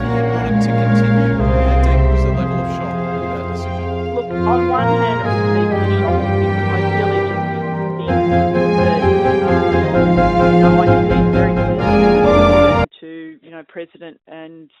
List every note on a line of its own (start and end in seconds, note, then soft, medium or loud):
0.00 0.44 A#1 medium
0.00 0.46 A#2 soft
0.00 0.49 A#2 soft
0.00 0.48 A#3 medium
0.00 0.64 C#4 soft
0.00 0.51 F#4 soft
0.00 0.25 A#4 soft
0.00 0.45 A#4 soft
0.00 0.33 A#4 soft
0.00 0.18 C#5 soft
0.00 0.25 C#5 soft
0.00 0.46 C#5 soft
0.00 0.26 F#5 soft
0.00 0.46 F#5 soft
0.19 1.08 C#5 soft
0.26 0.48 A#4 soft
0.26 0.47 C#5 medium
0.26 0.49 F#5 soft
0.34 0.94 A#4 soft
0.48 1.36 A#1 medium
0.48 1.36 A#2 medium
0.48 1.42 A#2 medium
0.48 1.17 G#3 medium
0.48 1.41 A#4 medium
0.48 1.36 A#4 medium
0.48 1.36 C#5 medium
0.48 1.42 C#5 medium
0.48 1.36 F5 medium
0.48 1.37 F5 medium
0.65 1.42 C#4 soft
0.80 1.70 F4 soft
0.95 1.24 A#4 soft
1.10 1.42 C#5 soft
1.17 1.25 C#4 medium
1.25 1.42 A#4 soft
1.39 2.34 C2 soft
1.39 1.85 C3 medium
1.39 1.85 C3 soft
1.39 2.09 C4 medium
1.39 1.86 G#4 soft
1.39 1.87 G#4 medium
1.39 1.86 C5 medium
1.39 1.85 C5 medium
1.39 1.87 F5 soft
1.39 1.86 F5 soft
1.56 2.01 C4 soft
1.71 1.89 F4 soft
1.71 1.89 G#4 soft
1.86 2.33 C3 soft
1.86 2.36 C3 soft
1.86 2.36 G4 soft
1.86 2.35 G4 soft
1.86 2.33 C5 soft
1.86 2.35 E5 soft
1.86 2.34 E5 soft
2.03 3.31 C4 soft
2.10 2.34 G3 medium
2.19 2.36 E4 soft
2.19 2.37 G4 soft
2.33 4.07 F2 soft
2.33 4.03 C3 soft
2.33 4.06 F3 soft
2.33 4.29 F3 soft
2.33 4.06 G#4 soft
2.33 4.10 G#4 soft
2.33 4.03 C5 soft
2.33 2.78 C5 soft
2.33 4.06 F5 soft
2.33 4.10 F5 soft
2.51 3.48 F4 soft
2.67 3.64 G#4 soft
2.83 3.53 C5 soft
2.83 3.15 C5 soft
3.00 3.97 F5 soft
3.17 3.80 C5 soft
3.32 4.41 C4 soft
3.49 4.53 F4 soft
3.57 3.82 G5 soft
3.65 6.22 G#4 soft
3.81 4.13 C5 soft
3.81 4.31 F5 soft
3.98 5.00 F5 soft
4.14 4.64 C5 soft
4.30 4.75 F2 medium
4.30 4.75 F3 medium
4.30 5.23 F3 soft
4.30 4.75 F3 medium
4.30 4.74 F4 medium
4.30 4.75 F4 medium
4.30 4.80 F4 medium
4.30 4.75 F4 medium
4.30 4.79 F5 medium
4.30 4.75 F5 medium
4.43 5.35 C4 soft
4.54 5.47 F4 soft
4.66 5.12 C5 soft
4.77 5.24 A#2 medium
4.77 5.24 A#3 medium
4.77 5.25 A#3 medium
4.77 5.24 A#3 medium
4.77 5.24 A#4 medium
4.77 5.26 A#4 medium
4.77 5.25 A#4 medium
4.77 5.27 A#4 medium
4.77 5.71 G#5 soft
4.77 5.25 A#5 medium
4.77 5.24 A#5 medium
4.89 5.82 C6 soft
5.13 5.58 C5 soft
5.24 5.71 G#2 soft
5.24 6.22 F3 soft
5.24 5.73 G#3 medium
5.24 5.72 G#3 medium
5.24 5.71 G#3 medium
5.24 5.73 G#4 medium
5.24 5.72 G#4 medium
5.24 5.73 G#4 medium
5.24 5.71 G#5 medium
5.36 6.42 C4 soft
5.48 6.22 F4 soft
5.60 6.06 C5 soft
5.71 6.07 G2 medium
5.71 6.07 G3 medium
5.71 6.08 G3 medium
5.71 6.07 G4 medium
5.71 6.08 G4 medium
5.71 6.09 G5 medium
5.71 6.07 G5 medium
5.71 6.22 G#5 soft
5.83 6.66 C6 soft
5.95 6.21 F5 soft
6.07 6.20 F2 medium
6.07 6.19 F3 medium
6.07 6.13 F3 soft
6.07 6.20 F3 medium
6.07 6.13 F4 medium
6.07 6.20 F4 medium
6.07 6.21 F4 medium
6.07 6.20 F4 medium
6.07 6.89 C5 soft
6.07 6.21 F5 medium
6.07 6.20 F5 medium
6.19 7.84 G2 medium
6.19 7.12 E3 soft
6.19 7.81 G3 medium
6.19 7.81 G4 medium
6.19 7.84 G4 medium
6.19 7.84 G5 medium
6.19 7.81 G5 medium
6.31 7.25 A#3 soft
6.44 7.36 C4 soft
6.55 7.01 A#4 soft
6.67 7.60 C6 soft
6.79 7.71 A#5 soft
6.91 7.83 C5 soft
7.02 7.48 A#4 soft
7.14 8.10 E3 medium
7.26 8.10 A#3 soft
7.37 8.30 C4 soft
7.49 7.95 A#4 soft
7.61 8.53 C6 medium
7.72 8.10 A#5 medium
7.84 8.77 C5 soft
7.96 8.10 A#4 soft
8.07 8.15 F2 medium
8.07 8.51 F3 medium
8.07 9.00 F3 medium
8.07 8.18 C4 medium
8.07 8.16 C4 medium
8.07 8.51 F4 medium
8.07 8.16 F4 medium
8.07 8.18 C5 medium
8.07 8.16 C5 medium
8.07 8.51 F5 medium
8.07 8.19 G#5 medium
8.07 8.16 G#5 medium
8.20 9.12 G#3 soft
8.31 8.39 F2 medium
8.31 8.39 C4 medium
8.31 9.24 C4 soft
8.31 8.42 C4 soft
8.31 8.39 F4 medium
8.31 8.42 C5 medium
8.31 8.40 C5 medium
8.31 8.42 G#5 medium
8.31 8.40 G#5 soft
8.43 8.88 G#4 medium
8.54 8.63 F2 medium
8.54 9.00 G#3 medium
8.54 8.62 C4 medium
8.54 8.65 C4 medium
8.54 8.62 F4 medium
8.54 9.00 G#4 medium
8.54 8.65 C5 medium
8.54 8.63 C5 medium
8.54 9.00 G#5 medium
8.54 8.65 G#5 medium
8.54 9.00 G#5 medium
8.54 8.63 G#5 medium
8.54 9.47 C6 medium
8.66 9.58 G#5 medium
8.77 8.86 F2 medium
8.77 8.85 C4 medium
8.77 8.88 C4 medium
8.77 8.85 F4 soft
8.77 8.88 C5 medium
8.77 9.70 C5 medium
8.77 8.86 C5 medium
8.77 8.88 G#5 medium
8.77 8.86 G#5 soft
8.89 9.35 G#4 medium
9.01 9.10 F2 medium
9.01 10.05 F3 medium
9.01 9.47 G3 medium
9.01 9.09 C4 medium
9.01 9.12 C4 medium
9.01 9.09 F4 medium
9.01 9.47 G4 medium
9.01 9.12 C5 medium
9.01 9.10 C5 medium
9.01 9.48 G5 medium
9.01 9.49 G5 medium
9.01 9.12 G#5 medium
9.01 9.10 G#5 medium
9.13 10.16 G#3 medium
9.25 9.33 F2 medium
9.25 9.35 C4 medium
9.25 9.33 C4 medium
9.25 11.81 C4 medium
9.25 9.33 F4 medium
9.25 9.33 C5 medium
9.25 9.35 C5 medium
9.25 9.33 G#5 medium
9.25 9.35 G#5 medium
9.37 9.82 G#4 soft
9.48 9.56 F2 medium
9.48 9.82 F3 medium
9.48 9.58 C4 medium
9.48 9.56 C4 medium
9.48 9.56 F4 medium
9.48 9.82 F4 medium
9.48 9.56 C5 medium
9.48 9.58 C5 medium
9.48 9.84 F5 medium
9.48 9.82 F5 medium
9.48 9.56 G#5 medium
9.48 9.59 G#5 medium
9.48 10.51 C6 medium
9.60 12.85 G#5 medium
9.71 9.79 F2 medium
9.71 9.81 C4 medium
9.71 9.79 C4 medium
9.71 9.79 F4 medium
9.71 9.81 C5 medium
9.71 10.28 C5 medium
9.71 9.80 C5 medium
9.71 9.82 G#5 medium
9.71 9.80 G#5 medium
9.82 9.94 D#3 medium
9.82 9.94 D#4 medium
9.82 10.40 G#4 soft
9.82 9.94 D#5 medium
9.93 10.01 G#1 medium
9.93 10.86 G#2 medium
9.93 11.53 F3 medium
9.93 10.04 C4 medium
9.93 10.03 C4 medium
9.93 11.56 F4 loud
9.93 10.02 F4 medium
9.93 10.04 C5 medium
9.93 10.02 C5 medium
9.93 11.53 F5 medium
9.93 10.05 F5 medium
9.93 11.53 F5 medium
9.93 10.02 G#5 medium
10.06 10.97 F3 medium
10.17 10.25 G#1 medium
10.17 11.09 G#3 medium
10.17 10.27 C4 medium
10.17 10.25 C4 medium
10.17 10.25 F4 medium
10.17 10.27 C5 medium
10.17 10.25 C5 medium
10.17 10.27 F5 medium
10.17 10.26 G#5 medium
10.29 10.74 C5 medium
10.39 10.48 G#1 medium
10.39 10.50 C4 medium
10.39 10.47 C4 medium
10.39 10.48 F4 medium
10.39 10.63 G#4 medium
10.39 10.50 C5 medium
10.39 10.48 C5 medium
10.39 10.51 F5 medium
10.39 10.49 G#5 medium
10.52 11.44 C6 medium
10.63 10.72 G#1 medium
10.63 10.74 C4 medium
10.63 10.71 C4 medium
10.63 10.71 F4 medium
10.63 10.71 C5 medium
10.63 10.74 C5 medium
10.63 10.74 F5 medium
10.63 10.71 G#5 medium
10.76 11.21 C5 medium
10.86 10.94 G#1 medium
10.86 11.81 G#2 medium
10.86 10.95 C4 medium
10.86 10.98 C4 medium
10.86 10.95 F4 medium
10.86 10.97 C5 medium
10.86 10.95 C5 medium
10.86 10.97 F5 medium
10.86 10.95 G#5 medium
10.99 11.90 F3 medium
11.10 11.18 G#1 medium
11.10 12.85 G#3 medium
11.10 11.18 C4 medium
11.10 11.21 C4 medium
11.10 11.18 F4 medium
11.10 11.21 C5 medium
11.10 11.19 C5 medium
11.10 11.20 F5 medium
11.10 11.18 G#5 medium
11.22 11.67 C5 medium
11.33 11.41 G#1 medium
11.33 11.41 C4 medium
11.33 11.44 C4 medium
11.33 11.41 F4 medium
11.33 11.56 G#4 medium
11.33 11.44 C5 medium
11.33 11.41 C5 medium
11.33 11.44 F5 medium
11.33 11.41 G#5 medium
11.45 11.81 C6 medium
11.56 11.65 G#1 medium
11.56 11.67 C4 medium
11.56 11.65 C4 medium
11.56 11.65 F4 medium
11.56 12.85 G#4 medium
11.56 11.66 C5 medium
11.56 11.65 C5 medium
11.56 11.67 F5 medium
11.56 11.64 G#5 medium
11.68 11.81 C5 medium
11.78 12.20 F1 medium
11.78 12.71 F2 medium
11.78 12.22 G#3 medium
11.78 11.90 G#3 medium
11.78 12.85 A#3 medium
11.78 11.90 F4 medium
11.78 12.22 G#4 loud
11.78 12.85 D5 medium
11.78 11.90 F5 medium
11.78 12.85 F5 medium
11.78 12.27 G#5 medium
11.78 12.23 G#5 medium
11.78 11.90 A#5 medium
11.90 12.82 F3 medium
11.90 12.02 A#3 medium
11.90 12.02 D4 medium
11.90 12.02 D5 medium
11.90 12.02 G#5 medium
12.02 12.14 G#3 medium
12.02 12.85 A#3 medium
12.02 12.14 F4 medium
12.02 12.14 F5 medium
12.02 12.14 A#5 medium
12.14 12.26 A#3 medium
12.14 12.26 D4 medium
12.14 12.48 A#4 medium
12.14 12.26 D5 medium
12.14 12.26 G#5 medium
12.25 12.67 F1 medium
12.25 12.37 G#3 medium
12.25 12.72 D4 medium
12.25 12.37 F4 medium
12.25 12.72 D5 loud
12.25 12.85 D5 medium
12.25 12.36 F5 medium
12.25 12.36 A#5 medium
12.25 12.71 D6 medium
12.38 12.49 A#3 medium
12.38 12.49 D4 medium
12.38 12.49 D5 medium
12.38 12.49 G#5 medium
12.38 12.85 A#5 medium
12.49 12.61 G#3 medium
12.49 12.61 F4 medium
12.49 12.85 A#4 medium
12.49 12.61 F5 medium
12.49 12.61 A#5 medium
12.61 12.73 A#3 medium
12.61 12.85 D4 medium
12.61 12.73 D4 medium
12.61 12.73 D5 medium
12.61 12.72 G#5 medium
12.71 12.85 F1 medium
12.71 12.85 F2 medium
12.71 12.83 G#3 medium
12.71 12.85 A#3 medium
12.71 12.83 F4 medium
12.71 12.85 A#4 loud
12.71 12.83 F5 medium
12.71 12.85 A#5 medium
12.71 12.83 A#5 medium